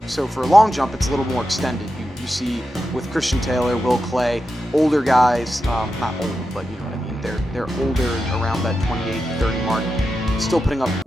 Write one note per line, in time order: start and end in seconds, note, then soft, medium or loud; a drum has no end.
0.13 0.35 A#1 medium
0.13 ride medium
0.42 0.64 F#1 medium
0.42 snare loud
0.42 ride medium
0.71 0.93 C#2 medium
0.71 ride medium
1.00 1.23 F#1 medium
1.00 1.24 F#2 medium
1.00 1.24 C#3 medium
1.00 1.24 F#3 loud
1.00 kick loud
1.00 ride medium
1.29 1.52 F#1 medium
1.29 1.53 F#2 medium
1.29 1.53 C#3 medium
1.29 1.53 F#3 loud
1.29 ride medium
1.58 1.80 F#1 medium
1.58 snare loud
1.58 ride medium
1.87 2.10 F#1 medium
1.87 ride medium
2.16 2.38 F#1 loud
2.16 ride medium
2.45 2.67 C#2 medium
2.45 ride medium
2.74 2.96 E1 medium
2.74 snare loud
2.74 ride medium
3.03 3.25 C#2 medium
3.03 ride medium
3.32 3.54 F#1 medium
3.32 3.56 F#2 loud
3.32 3.56 C#3 medium
3.32 3.56 F#3 loud
3.32 kick loud
3.32 ride medium
3.61 3.84 F#1 medium
3.61 3.84 F#2 medium
3.61 3.85 C#3 medium
3.61 3.85 F#3 loud
3.61 ride medium
3.90 4.12 F#1 medium
3.90 snare loud
3.90 ride medium
4.18 4.41 B1 medium
4.18 ride medium
4.48 4.70 A#1 loud
4.48 ride medium
4.77 4.99 A#1 medium
4.77 ride medium
5.06 5.28 F#1 medium
5.06 snare loud
5.06 ride medium
5.35 5.57 C#2 medium
5.35 ride medium
5.63 5.86 F#1 medium
5.63 5.87 F#2 medium
5.63 5.87 C#3 medium
5.63 5.88 F#3 loud
5.63 kick loud
5.63 ride medium
5.92 6.15 F#1 medium
5.92 6.16 F#2 medium
5.92 6.16 C#3 loud
5.92 6.17 F#3 loud
5.92 ride medium
6.21 6.44 F#1 medium
6.21 snare loud
6.21 ride medium
6.51 6.73 F#1 medium
6.51 ride medium
6.80 7.02 F#1 medium
6.80 high tom medium
6.95 high tom medium
7.09 7.31 C#2 medium
7.24 snare medium
7.38 7.60 E1 medium
7.38 kick medium
7.66 7.88 C#2 medium
7.66 snare medium
7.82 floor tom medium
7.96 8.23 F#1 loud
7.96 8.24 F#2 medium
7.96 kick loud
7.96 crash loud
7.96 crash medium
8.25 8.52 F#1 medium
8.25 8.48 F#2 medium
8.25 8.54 A5 loud
8.54 8.81 F#1 medium
8.54 8.77 F#2 medium
8.54 8.69 C#6 medium
8.54 snare loud
8.54 crash medium
8.70 8.86 A5 medium
8.83 9.37 E1 medium
8.83 9.40 E2 loud
8.83 8.98 F#5 medium
8.83 kick medium
9.00 9.13 C#5 medium
9.12 9.28 E5 medium
9.12 crash medium
9.29 9.42 C#5 loud
9.40 9.95 B1 medium
9.40 9.98 B2 loud
9.40 10.55 C#5 medium
9.40 kick loud
9.70 snare loud
9.70 crash medium
9.99 10.53 A1 medium
9.99 10.56 A2 medium
9.99 kick loud
10.28 kick loud
10.28 crash medium
10.56 muted overdriven electric guitar stroke medium
10.56 muted picked electric bass stroke soft
10.56 muted distorted electric guitar stroke medium
10.86 11.02 F#1 medium
10.86 11.02 F#2 loud
10.86 snare loud
10.86 crash medium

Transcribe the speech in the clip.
so for a long jump, it's a little more extended. You you see with Christian Taylor, Will Clay, older guys, um, not old, but you know what I mean. They're they're older around that 28 and 30 mark still putting up